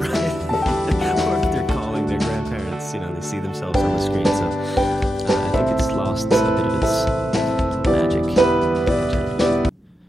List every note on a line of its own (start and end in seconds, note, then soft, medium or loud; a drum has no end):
0.00 0.12 E2 medium
0.00 3.70 D3 medium
0.00 0.15 E3 medium
0.00 0.13 G3 medium
0.00 0.91 G3 medium
0.00 1.67 G3 medium
0.00 0.15 D4 medium
0.00 0.91 D4 medium
0.00 0.15 E4 loud
0.00 1.67 E4 medium
0.00 0.92 F#4 medium
0.00 0.16 B4 loud
0.00 open hi-hat medium
0.13 0.35 E2 medium
0.13 0.65 G3 medium
0.13 0.67 D4 medium
0.13 0.51 E4 medium
0.13 0.66 E4 medium
0.13 0.67 B4 medium
0.13 0.49 E5 medium
0.13 snare loud
0.13 hi-hat pedal medium
0.13 open hi-hat medium
0.13 tambourine medium
0.27 hi-hat pedal medium
0.27 open hi-hat soft
0.40 0.62 E2 medium
0.40 hi-hat pedal medium
0.40 open hi-hat medium
0.49 0.63 A5 medium
0.49 hi-hat pedal medium
0.49 open hi-hat medium
0.53 0.65 A4 medium
0.62 0.87 E2 medium
0.62 1.04 G5 medium
0.62 kick medium
0.62 hi-hat pedal medium
0.66 1.17 E3 medium
0.66 1.16 G3 medium
0.66 1.18 D4 medium
0.66 1.18 E4 medium
0.66 1.02 G4 medium
0.66 1.18 B4 loud
0.66 open hi-hat loud
0.79 hi-hat pedal medium
0.79 open hi-hat soft
0.91 1.13 E2 loud
0.91 1.15 G3 medium
0.91 1.15 D4 soft
0.91 1.04 F#4 medium
0.91 kick loud
0.91 hi-hat pedal medium
0.91 open hi-hat medium
1.01 1.16 F#5 loud
1.01 hi-hat pedal medium
1.01 open hi-hat soft
1.05 1.17 F#4 medium
1.13 1.51 E5 medium
1.13 tambourine medium
1.17 1.39 E2 loud
1.17 1.43 G3 medium
1.17 1.44 D4 medium
1.17 1.53 E4 medium
1.17 1.44 E4 medium
1.17 1.42 B4 medium
1.17 snare loud
1.17 hi-hat pedal medium
1.17 open hi-hat medium
1.30 hi-hat pedal medium
1.30 open hi-hat soft
1.43 1.64 E2 medium
1.43 1.69 D4 soft
1.43 1.69 E4 soft
1.43 1.69 B4 medium
1.43 kick medium
1.43 hi-hat pedal medium
1.43 open hi-hat medium
1.56 hi-hat pedal medium
1.56 open hi-hat medium
1.69 1.90 D2 medium
1.69 2.70 D3 medium
1.69 3.72 A3 medium
1.69 2.19 A3 medium
1.69 2.20 D4 medium
1.69 3.72 F#4 medium
1.69 2.20 F#4 loud
1.69 2.21 A4 loud
1.69 kick medium
1.69 hi-hat pedal medium
1.69 open hi-hat medium
1.82 hi-hat pedal medium
1.82 open hi-hat soft
1.94 2.68 A3 medium
1.94 2.68 D4 medium
1.94 2.68 F#4 medium
1.94 hi-hat pedal medium
1.94 open hi-hat medium
2.07 2.18 D2 loud
2.07 hi-hat pedal medium
2.07 open hi-hat medium
2.20 2.42 D2 medium
2.20 2.70 A3 medium
2.20 2.72 D4 medium
2.20 2.71 F#4 medium
2.20 2.72 A4 medium
2.20 snare loud
2.20 hi-hat pedal medium
2.20 open hi-hat medium
2.20 tambourine medium
2.33 hi-hat pedal medium
2.33 open hi-hat soft
2.45 2.67 D2 loud
2.45 hi-hat pedal medium
2.45 open hi-hat medium
2.59 hi-hat pedal medium
2.59 open hi-hat medium
2.71 4.25 D3 medium
2.71 3.21 A3 medium
2.71 3.23 D4 medium
2.71 3.23 F#4 medium
2.71 3.23 A4 loud
3.22 3.48 A3 medium
3.22 3.49 D4 medium
3.22 3.48 F#4 medium
3.22 3.47 A4 medium
3.48 3.75 D4 soft
3.48 3.74 F#4 soft
3.48 3.74 A4 medium
3.74 3.95 G1 medium
3.74 4.47 G2 medium
3.74 5.52 D3 medium
3.74 5.52 B3 medium
3.74 4.20 D4 medium
3.74 4.20 G4 medium
3.74 5.52 G4 medium
3.74 4.21 B4 medium
3.74 4.21 G5 medium
3.74 kick loud
3.74 crash medium
3.87 open hi-hat soft
3.99 4.21 G1 medium
3.99 hi-hat pedal medium
3.99 open hi-hat medium
4.12 hi-hat pedal medium
4.12 open hi-hat medium
4.25 4.47 G1 loud
4.25 4.71 D4 medium
4.25 4.72 G4 medium
4.25 4.72 B4 medium
4.25 4.72 A5 medium
4.25 snare loud
4.25 hi-hat pedal medium
4.25 open hi-hat medium
4.25 tambourine medium
4.38 hi-hat pedal medium
4.51 4.72 G2 loud
4.51 hi-hat pedal medium
4.51 open hi-hat medium
4.64 snare soft
4.64 open hi-hat medium
4.76 4.98 G1 medium
4.76 5.23 D4 medium
4.76 5.23 G4 medium
4.76 5.23 B4 medium
4.76 5.23 G5 medium
4.76 kick medium
4.76 hi-hat pedal medium
4.76 open hi-hat loud
4.90 hi-hat pedal medium
4.90 open hi-hat soft
5.02 5.23 G1 medium
5.02 kick medium
5.02 hi-hat pedal medium
5.02 open hi-hat medium
5.16 hi-hat pedal medium
5.16 open hi-hat medium
5.27 5.49 G1 medium
5.27 5.54 D4 medium
5.27 5.54 G4 medium
5.27 5.54 B4 medium
5.27 5.54 A5 medium
5.27 snare loud
5.27 hi-hat pedal medium
5.27 open hi-hat medium
5.27 tambourine medium
5.42 hi-hat pedal medium
5.42 open hi-hat soft
5.53 5.96 A1 loud
5.53 6.27 A2 medium
5.53 7.82 C3 medium
5.53 7.82 A3 medium
5.53 6.23 C4 medium
5.53 6.23 E4 medium
5.53 9.69 E4 medium
5.53 6.23 A4 medium
5.53 6.23 E5 medium
5.53 kick medium
5.53 hi-hat pedal medium
5.53 open hi-hat medium
5.66 hi-hat pedal medium
5.66 open hi-hat medium
5.79 kick loud
5.79 hi-hat pedal medium
5.79 open hi-hat medium
5.93 hi-hat pedal medium
5.93 open hi-hat soft
6.05 6.26 A1 medium
6.05 hi-hat pedal medium
6.05 open hi-hat medium
6.18 hi-hat pedal medium
6.18 open hi-hat medium
6.30 6.52 A1 medium
6.30 6.77 C4 medium
6.30 6.77 E4 medium
6.30 6.77 A4 medium
6.30 6.77 B4 loud
6.30 snare loud
6.30 hi-hat pedal medium
6.30 open hi-hat medium
6.30 tambourine medium
6.44 hi-hat pedal medium
6.44 open hi-hat soft
6.57 6.78 A2 medium
6.57 hi-hat pedal medium
6.57 open hi-hat medium
6.69 hi-hat pedal medium
6.69 open hi-hat medium
6.81 7.03 A1 loud
6.81 7.28 C4 medium
6.81 7.28 E4 medium
6.81 7.29 A4 medium
6.81 7.29 E5 medium
6.81 kick medium
6.81 hi-hat pedal medium
6.81 open hi-hat loud
6.94 hi-hat pedal medium
7.07 7.29 A1 loud
7.07 kick medium
7.07 hi-hat pedal medium
7.07 open hi-hat medium
7.20 open hi-hat soft
7.33 7.54 A1 loud
7.33 7.80 C4 medium
7.33 7.80 E4 medium
7.33 7.80 A4 medium
7.33 7.81 E5 medium
7.33 snare loud
7.33 hi-hat pedal medium
7.33 open hi-hat medium
7.33 tambourine medium
7.46 hi-hat pedal medium
7.46 open hi-hat soft
7.58 7.85 F#1 medium
7.58 kick medium
7.58 hi-hat pedal medium
7.58 open hi-hat medium
7.71 hi-hat pedal medium
7.71 open hi-hat medium
7.84 8.06 E1 loud
7.84 9.69 D3 medium
7.84 8.59 E3 medium
7.84 9.69 G3 medium
7.84 8.32 B3 medium
7.84 8.32 E4 medium
7.84 8.32 G4 medium
7.84 8.32 D5 loud
7.84 kick loud
7.84 hi-hat pedal medium
7.84 open hi-hat medium
7.97 hi-hat pedal medium
7.97 open hi-hat soft
8.10 8.32 E1 loud
8.10 hi-hat pedal medium
8.10 open hi-hat medium
8.23 hi-hat pedal medium
8.23 open hi-hat medium
8.36 8.58 E1 loud
8.36 8.83 B3 medium
8.36 8.83 E4 medium
8.36 8.83 G4 medium
8.36 8.83 B4 loud
8.36 snare loud
8.36 hi-hat pedal medium
8.36 open hi-hat loud
8.36 tambourine medium
8.49 hi-hat pedal medium
8.61 8.83 E2 medium
8.61 hi-hat pedal medium
8.61 open hi-hat medium
8.75 snare soft
8.75 open hi-hat soft
8.87 9.08 E1 loud
8.87 9.34 B3 medium
8.87 9.34 E4 medium
8.87 9.34 G4 medium
8.87 9.34 D5 medium
8.87 kick medium
8.87 hi-hat pedal medium
8.87 open hi-hat loud
9.00 hi-hat pedal medium
9.00 open hi-hat soft
9.13 9.34 E1 loud
9.13 kick medium
9.13 hi-hat pedal medium
9.13 open hi-hat medium
9.26 hi-hat pedal medium
9.26 open hi-hat soft
9.39 9.60 E1 medium
9.39 9.69 B3 medium
9.39 9.69 E4 medium
9.39 9.69 G4 medium
9.39 9.69 D5 loud
9.39 snare loud
9.39 hi-hat pedal medium
9.39 open hi-hat loud
9.39 tambourine medium
9.52 hi-hat pedal medium
9.65 9.69 C2 medium
9.65 kick loud
9.65 hi-hat pedal medium
9.65 open hi-hat medium